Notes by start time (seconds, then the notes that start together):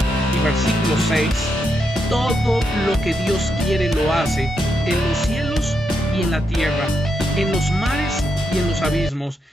0.00 C2 C3 G3 C4 G4 D5, kick, ride
0.33 ride
0.64 A1 A2 E3 A3 E4 B4, snare
0.83 snare
0.99 snare
1.15 snare
1.30 D1 D2 A2 D3 D5, kick, crash
1.63 D1 D2 A2, closed hi-hat
1.80 E5
1.96 D1 D2 A2, snare, closed hi-hat
2.28 D1 D2 A2 F#5, closed hi-hat
2.61 D1 D2 A2 D3, kick, closed hi-hat
2.93 D1 D2 A2 E5, kick, closed hi-hat
3.11 snare
3.27 D1 D2 A2, snare, closed hi-hat
3.59 D1 D2 A2 D5, closed hi-hat
3.91 D1 D2 A2 D3, kick, closed hi-hat
4.25 D1 D2 A2 F#5, closed hi-hat
4.57 D1 D2 A2 E5, snare, closed hi-hat
4.90 D1 D2 A2 D3 D5, closed hi-hat
5.23 D1 D2 A2, kick, closed hi-hat
5.56 D1 D2 A2, kick, closed hi-hat
5.89 D1 D2 A2, snare, closed hi-hat
6.22 A1 D2 A2, closed hi-hat
6.54 G1 G2 D3 G3 D5, kick, closed hi-hat
6.87 G1 G2 D3, closed hi-hat
7.05 E5
7.20 G1 G2 D3, snare, closed hi-hat
7.53 G1 G2 D3 F#5, closed hi-hat
7.86 G1 G2 D3 G3, kick, closed hi-hat
8.19 G1 G2 D3 E5, kick, closed hi-hat
8.36 snare
8.52 G1 G2 D3, snare, closed hi-hat
8.84 G1 G2 D3 D5, closed hi-hat